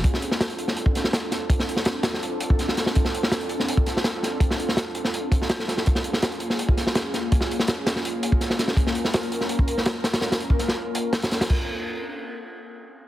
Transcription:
0.04 C4 D4 F4 A4, kick, closed hi-hat
0.14 snare
0.22 closed hi-hat
0.31 snare
0.41 snare, closed hi-hat
0.50 closed hi-hat
0.58 closed hi-hat
0.68 snare
0.76 closed hi-hat
0.86 kick
0.95 snare, closed hi-hat
1.04 snare
1.13 snare, closed hi-hat
1.31 snare, closed hi-hat
1.50 kick, closed hi-hat
1.59 snare
1.69 closed hi-hat
1.76 snare
1.85 snare, closed hi-hat
2.03 snare, closed hi-hat
2.14 snare
2.23 closed hi-hat
2.40 closed hi-hat
2.50 kick
2.59 snare, closed hi-hat
2.68 snare
2.77 snare, closed hi-hat
2.86 snare
2.95 kick, closed hi-hat
3.05 snare
3.14 closed hi-hat
3.23 snare
3.32 snare, closed hi-hat
3.41 closed hi-hat
3.49 closed hi-hat
3.60 snare
3.68 closed hi-hat
3.77 kick
3.86 snare, closed hi-hat
3.97 snare
4.04 snare, closed hi-hat
4.23 snare, closed hi-hat
4.40 kick, closed hi-hat
4.51 snare
4.60 closed hi-hat
4.69 snare
4.77 snare, closed hi-hat
4.95 closed hi-hat
5.05 snare
5.14 closed hi-hat
5.32 kick, closed hi-hat
5.42 snare
5.49 snare, closed hi-hat
5.59 snare
5.68 snare, closed hi-hat
5.77 snare
5.86 A#3 C#4 G#4, kick, closed hi-hat
5.95 snare
6.04 closed hi-hat
6.13 snare
6.22 snare, closed hi-hat
6.32 closed hi-hat
6.40 closed hi-hat
6.50 snare
6.59 closed hi-hat
6.69 kick
6.77 snare, closed hi-hat
6.87 snare
6.95 snare, closed hi-hat
7.14 snare, closed hi-hat
7.32 kick, closed hi-hat
7.41 snare
7.51 closed hi-hat
7.59 snare
7.67 snare, closed hi-hat
7.87 snare, closed hi-hat
7.96 snare
8.05 closed hi-hat
8.23 closed hi-hat
8.32 kick
8.41 snare, closed hi-hat
8.50 snare
8.59 snare, closed hi-hat
8.68 snare
8.77 A#4, kick, closed hi-hat
8.87 snare
8.95 closed hi-hat
9.05 snare
9.13 snare, closed hi-hat
9.23 closed hi-hat
9.32 closed hi-hat
9.41 snare
9.49 closed hi-hat
9.59 kick
9.68 closed hi-hat
9.78 snare
9.85 snare, closed hi-hat
10.04 snare, closed hi-hat
10.13 snare, closed hi-hat
10.21 snare, closed hi-hat
10.32 snare, closed hi-hat
10.40 closed hi-hat
10.50 kick
10.59 snare, closed hi-hat
10.68 snare
10.95 closed hi-hat
11.13 snare, closed hi-hat
11.22 snare, closed hi-hat
11.31 snare, closed hi-hat
11.41 snare, closed hi-hat
11.49 C4 D4 F4 A4, kick, crash

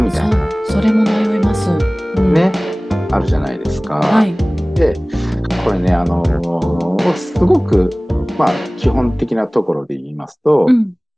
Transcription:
Already playing: F4
0.13 D#2, closed hi-hat, high conga
0.32 D2 A4, kick, closed hi-hat, high conga
0.51 closed hi-hat
0.68 D2 C4 D4 F4 A#4 C5, closed hi-hat, high conga
0.88 closed hi-hat, high conga
1.06 A4, snare, closed hi-hat, high conga
1.25 closed hi-hat
1.42 G2 A#3 D4 F4 G4 A#4, kick, closed hi-hat, high conga
1.62 closed hi-hat, high conga
1.80 A#4, kick, closed hi-hat, high conga
1.99 closed hi-hat
2.16 D2 A#3 D4 F4 A4, kick, closed hi-hat, high conga
2.36 snare, closed hi-hat, high conga
2.54 snare, closed hi-hat, high conga
2.73 closed hi-hat
2.90 G2 C4 D#4 F4 G4 A4, closed hi-hat, high conga
3.09 C2, closed hi-hat, high conga
3.28 F1, kick, closed hi-hat, high conga
3.47 closed hi-hat
3.64 F1 C4 D#4 G4 A4, closed hi-hat, high conga
3.84 closed hi-hat, high conga
4.02 snare, closed hi-hat, high conga
4.21 closed hi-hat
4.39 D#2 A#3 D4 F4 G4, kick, closed hi-hat, high conga
4.58 closed hi-hat, high conga
4.76 kick, closed hi-hat, high conga
4.95 closed hi-hat
5.12 A#1 A#3 D4 F4 G4, closed hi-hat, high conga
5.32 closed hi-hat, high conga
5.51 snare, closed hi-hat, high conga
5.69 closed hi-hat
5.87 kick, closed hi-hat, high conga
6.06 D#2, closed hi-hat, high conga
6.24 D2, kick, closed hi-hat, high conga
6.43 closed hi-hat
6.61 D2 C4 D4 F4 A4, closed hi-hat, high conga
6.80 closed hi-hat, high conga
6.99 snare, closed hi-hat, high conga
7.17 closed hi-hat
7.34 G2 A#3 D4 F4 A4, kick, closed hi-hat, high conga
7.55 closed hi-hat, high conga
7.73 kick, closed hi-hat, high conga
7.91 closed hi-hat
8.09 D2 A#3 D4 F4 A#4, kick, closed hi-hat, high conga
8.29 snare, closed hi-hat, high conga
8.47 snare, closed hi-hat, high conga
8.65 closed hi-hat
8.81 G1 A#3 D4 F4, kick
8.86 A4

